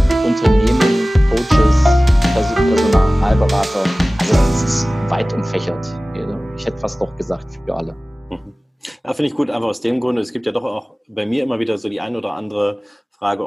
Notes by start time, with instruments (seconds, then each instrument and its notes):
0.10 upright piano E4, ride
0.45 upright bass A1, upright piano A4, kick
0.67 ride
0.80 upright piano G4, snare, hi-hat pedal, ride
1.15 upright bass E2, kick
1.37 ride
1.50 upright bass C2, upright piano D#3 A#3 D4 D#4, kick, ride
1.85 upright piano F4
2.07 upright bass A#1, kick, snare, ride
2.22 snare, hi-hat pedal, ride
2.56 upright bass D#2, upright piano G4
2.77 upright piano A4, ride
2.92 upright bass F1, upright piano G3 A3 D#4, kick, ride
3.28 upright bass C2
3.49 ride
3.63 hi-hat pedal, ride
3.85 snare
3.99 upright bass A1, snare
4.20 snare, ride
4.31 upright bass A1, upright piano C3 E3 G3, kick, open hi-hat
4.37 upright piano B3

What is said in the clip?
Unternehmen, Coaches, Personalberater. Also es ist weit umfächert. Also ich hätte fast doch gesagt für alle. Mhm. Ja, finde ich gut, einfach aus dem Grunde. Es gibt ja doch auch bei mir immer wieder so die ein oder andere Frage,